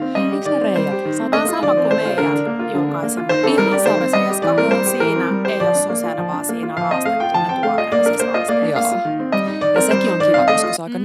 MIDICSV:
0, 0, Header, 1, 2, 480
1, 0, Start_track
1, 0, Key_signature, -2, "major"
1, 0, Tempo, 565504
1, 902, Time_signature, 4, 2, 24, 8
1, 3773, Tempo, 581395
1, 6653, Tempo, 571429
1, 9037, End_track
2, 0, Start_track
2, 0, Title_t, "Grand piano"
2, 0, Program_c, 0, 0
2, 0, Note_on_c, 0, 77, 83
2, 13, Note_on_c, 0, 60, 49
2, 129, Note_on_c, 0, 75, 77
2, 139, Note_on_c, 0, 55, 51
2, 159, Note_off_c, 0, 77, 0
2, 160, Note_off_c, 0, 60, 0
2, 269, Note_on_c, 0, 67, 53
2, 284, Note_off_c, 0, 55, 0
2, 368, Note_off_c, 0, 75, 0
2, 385, Note_on_c, 0, 74, 94
2, 390, Note_on_c, 0, 51, 59
2, 410, Note_off_c, 0, 67, 0
2, 520, Note_on_c, 0, 60, 47
2, 521, Note_off_c, 0, 51, 0
2, 642, Note_on_c, 0, 72, 86
2, 644, Note_off_c, 0, 74, 0
2, 650, Note_on_c, 0, 55, 52
2, 657, Note_off_c, 0, 60, 0
2, 778, Note_on_c, 0, 67, 55
2, 783, Note_off_c, 0, 55, 0
2, 894, Note_on_c, 0, 51, 75
2, 901, Note_off_c, 0, 67, 0
2, 1015, Note_off_c, 0, 51, 0
2, 1019, Note_on_c, 0, 60, 54
2, 1099, Note_off_c, 0, 72, 0
2, 1128, Note_on_c, 0, 75, 96
2, 1131, Note_on_c, 0, 57, 57
2, 1147, Note_off_c, 0, 60, 0
2, 1259, Note_on_c, 0, 65, 58
2, 1262, Note_off_c, 0, 57, 0
2, 1349, Note_off_c, 0, 75, 0
2, 1381, Note_on_c, 0, 51, 66
2, 1381, Note_on_c, 0, 74, 96
2, 1385, Note_off_c, 0, 65, 0
2, 1497, Note_off_c, 0, 51, 0
2, 1503, Note_on_c, 0, 60, 56
2, 1619, Note_on_c, 0, 72, 93
2, 1620, Note_off_c, 0, 74, 0
2, 1627, Note_off_c, 0, 60, 0
2, 1627, Note_on_c, 0, 57, 59
2, 1744, Note_on_c, 0, 65, 55
2, 1749, Note_off_c, 0, 57, 0
2, 1849, Note_on_c, 0, 70, 87
2, 1857, Note_off_c, 0, 72, 0
2, 1858, Note_on_c, 0, 50, 73
2, 1860, Note_off_c, 0, 65, 0
2, 1973, Note_off_c, 0, 50, 0
2, 1979, Note_on_c, 0, 62, 58
2, 2091, Note_on_c, 0, 58, 62
2, 2103, Note_off_c, 0, 62, 0
2, 2201, Note_on_c, 0, 65, 63
2, 2219, Note_off_c, 0, 58, 0
2, 2327, Note_on_c, 0, 50, 70
2, 2333, Note_off_c, 0, 65, 0
2, 2446, Note_off_c, 0, 50, 0
2, 2450, Note_on_c, 0, 62, 59
2, 2534, Note_off_c, 0, 70, 0
2, 2570, Note_on_c, 0, 58, 61
2, 2577, Note_off_c, 0, 62, 0
2, 2692, Note_on_c, 0, 65, 65
2, 2697, Note_off_c, 0, 58, 0
2, 2796, Note_on_c, 0, 72, 113
2, 2800, Note_on_c, 0, 51, 81
2, 2811, Note_off_c, 0, 65, 0
2, 2913, Note_on_c, 0, 69, 91
2, 2919, Note_on_c, 0, 60, 57
2, 2921, Note_off_c, 0, 51, 0
2, 2923, Note_off_c, 0, 72, 0
2, 3037, Note_on_c, 0, 70, 104
2, 3042, Note_off_c, 0, 69, 0
2, 3043, Note_on_c, 0, 55, 65
2, 3051, Note_off_c, 0, 60, 0
2, 3154, Note_on_c, 0, 74, 97
2, 3164, Note_off_c, 0, 70, 0
2, 3165, Note_on_c, 0, 67, 64
2, 3173, Note_off_c, 0, 55, 0
2, 3273, Note_on_c, 0, 72, 103
2, 3279, Note_on_c, 0, 51, 67
2, 3283, Note_off_c, 0, 74, 0
2, 3294, Note_off_c, 0, 67, 0
2, 3393, Note_on_c, 0, 60, 58
2, 3402, Note_off_c, 0, 51, 0
2, 3508, Note_on_c, 0, 75, 104
2, 3517, Note_on_c, 0, 55, 57
2, 3523, Note_off_c, 0, 72, 0
2, 3529, Note_off_c, 0, 60, 0
2, 3643, Note_on_c, 0, 67, 65
2, 3651, Note_off_c, 0, 55, 0
2, 3660, Note_off_c, 0, 75, 0
2, 3753, Note_on_c, 0, 74, 102
2, 3766, Note_on_c, 0, 52, 73
2, 3768, Note_off_c, 0, 67, 0
2, 3881, Note_off_c, 0, 74, 0
2, 3881, Note_on_c, 0, 70, 97
2, 3884, Note_off_c, 0, 52, 0
2, 3890, Note_on_c, 0, 60, 56
2, 3990, Note_on_c, 0, 72, 94
2, 3995, Note_on_c, 0, 55, 59
2, 4004, Note_off_c, 0, 70, 0
2, 4014, Note_off_c, 0, 60, 0
2, 4119, Note_on_c, 0, 67, 59
2, 4127, Note_off_c, 0, 55, 0
2, 4233, Note_on_c, 0, 70, 93
2, 4237, Note_off_c, 0, 72, 0
2, 4241, Note_on_c, 0, 52, 65
2, 4248, Note_off_c, 0, 67, 0
2, 4359, Note_on_c, 0, 60, 56
2, 4360, Note_off_c, 0, 52, 0
2, 4481, Note_on_c, 0, 55, 53
2, 4489, Note_off_c, 0, 60, 0
2, 4566, Note_off_c, 0, 70, 0
2, 4600, Note_on_c, 0, 72, 84
2, 4609, Note_off_c, 0, 55, 0
2, 4610, Note_on_c, 0, 67, 54
2, 4724, Note_off_c, 0, 72, 0
2, 4726, Note_on_c, 0, 74, 99
2, 4729, Note_off_c, 0, 67, 0
2, 4733, Note_on_c, 0, 53, 68
2, 4847, Note_off_c, 0, 53, 0
2, 4852, Note_on_c, 0, 62, 47
2, 4970, Note_on_c, 0, 58, 51
2, 4976, Note_off_c, 0, 62, 0
2, 5086, Note_on_c, 0, 65, 51
2, 5096, Note_off_c, 0, 58, 0
2, 5206, Note_on_c, 0, 53, 60
2, 5214, Note_off_c, 0, 65, 0
2, 5325, Note_off_c, 0, 53, 0
2, 5330, Note_on_c, 0, 62, 53
2, 5458, Note_off_c, 0, 62, 0
2, 5459, Note_on_c, 0, 58, 51
2, 5576, Note_on_c, 0, 65, 51
2, 5582, Note_off_c, 0, 58, 0
2, 5690, Note_on_c, 0, 77, 88
2, 5693, Note_off_c, 0, 74, 0
2, 5695, Note_off_c, 0, 65, 0
2, 5696, Note_on_c, 0, 53, 64
2, 5809, Note_on_c, 0, 75, 79
2, 5811, Note_off_c, 0, 53, 0
2, 5812, Note_off_c, 0, 77, 0
2, 5815, Note_on_c, 0, 60, 50
2, 5928, Note_on_c, 0, 57, 51
2, 5928, Note_on_c, 0, 77, 88
2, 5932, Note_off_c, 0, 75, 0
2, 5941, Note_off_c, 0, 60, 0
2, 6049, Note_on_c, 0, 79, 89
2, 6051, Note_off_c, 0, 77, 0
2, 6057, Note_off_c, 0, 57, 0
2, 6058, Note_on_c, 0, 65, 49
2, 6166, Note_on_c, 0, 81, 95
2, 6170, Note_on_c, 0, 53, 59
2, 6172, Note_off_c, 0, 79, 0
2, 6182, Note_off_c, 0, 65, 0
2, 6287, Note_on_c, 0, 79, 83
2, 6289, Note_off_c, 0, 53, 0
2, 6290, Note_off_c, 0, 81, 0
2, 6296, Note_on_c, 0, 60, 45
2, 6402, Note_on_c, 0, 77, 83
2, 6408, Note_on_c, 0, 57, 53
2, 6411, Note_off_c, 0, 79, 0
2, 6421, Note_off_c, 0, 60, 0
2, 6526, Note_on_c, 0, 75, 79
2, 6528, Note_off_c, 0, 77, 0
2, 6528, Note_on_c, 0, 65, 48
2, 6536, Note_off_c, 0, 57, 0
2, 6640, Note_on_c, 0, 74, 107
2, 6643, Note_on_c, 0, 58, 69
2, 6648, Note_off_c, 0, 75, 0
2, 6649, Note_off_c, 0, 65, 0
2, 6758, Note_on_c, 0, 70, 80
2, 6760, Note_on_c, 0, 62, 50
2, 6764, Note_off_c, 0, 58, 0
2, 6766, Note_off_c, 0, 74, 0
2, 6874, Note_on_c, 0, 72, 88
2, 6885, Note_on_c, 0, 58, 50
2, 6886, Note_off_c, 0, 70, 0
2, 6893, Note_off_c, 0, 62, 0
2, 6997, Note_on_c, 0, 75, 82
2, 7000, Note_on_c, 0, 65, 55
2, 7004, Note_off_c, 0, 72, 0
2, 7015, Note_off_c, 0, 58, 0
2, 7116, Note_on_c, 0, 74, 100
2, 7118, Note_on_c, 0, 58, 65
2, 7126, Note_off_c, 0, 75, 0
2, 7133, Note_off_c, 0, 65, 0
2, 7229, Note_on_c, 0, 62, 52
2, 7242, Note_off_c, 0, 58, 0
2, 7347, Note_on_c, 0, 77, 94
2, 7354, Note_on_c, 0, 58, 52
2, 7365, Note_off_c, 0, 74, 0
2, 7367, Note_off_c, 0, 62, 0
2, 7476, Note_on_c, 0, 65, 54
2, 7489, Note_off_c, 0, 58, 0
2, 7590, Note_on_c, 0, 51, 70
2, 7604, Note_off_c, 0, 65, 0
2, 7642, Note_off_c, 0, 77, 0
2, 7712, Note_on_c, 0, 60, 53
2, 7717, Note_off_c, 0, 51, 0
2, 7821, Note_on_c, 0, 75, 88
2, 7826, Note_on_c, 0, 55, 54
2, 7847, Note_off_c, 0, 60, 0
2, 7944, Note_on_c, 0, 63, 64
2, 7965, Note_off_c, 0, 55, 0
2, 8051, Note_off_c, 0, 75, 0
2, 8063, Note_on_c, 0, 74, 108
2, 8071, Note_on_c, 0, 51, 66
2, 8084, Note_off_c, 0, 63, 0
2, 8184, Note_on_c, 0, 70, 91
2, 8195, Note_on_c, 0, 60, 62
2, 8198, Note_off_c, 0, 51, 0
2, 8198, Note_off_c, 0, 74, 0
2, 8312, Note_on_c, 0, 72, 101
2, 8319, Note_off_c, 0, 70, 0
2, 8319, Note_on_c, 0, 55, 60
2, 8330, Note_off_c, 0, 60, 0
2, 8442, Note_on_c, 0, 63, 61
2, 8452, Note_off_c, 0, 55, 0
2, 8538, Note_off_c, 0, 72, 0
2, 8559, Note_on_c, 0, 74, 122
2, 8562, Note_on_c, 0, 51, 85
2, 8568, Note_off_c, 0, 63, 0
2, 8674, Note_on_c, 0, 77, 104
2, 8677, Note_on_c, 0, 60, 57
2, 8684, Note_off_c, 0, 51, 0
2, 8686, Note_off_c, 0, 74, 0
2, 8789, Note_on_c, 0, 75, 115
2, 8797, Note_on_c, 0, 57, 66
2, 8803, Note_off_c, 0, 77, 0
2, 8811, Note_off_c, 0, 60, 0
2, 8921, Note_on_c, 0, 65, 64
2, 8930, Note_off_c, 0, 57, 0
2, 9015, Note_off_c, 0, 75, 0
2, 9037, Note_off_c, 0, 65, 0
2, 9037, End_track
0, 0, End_of_file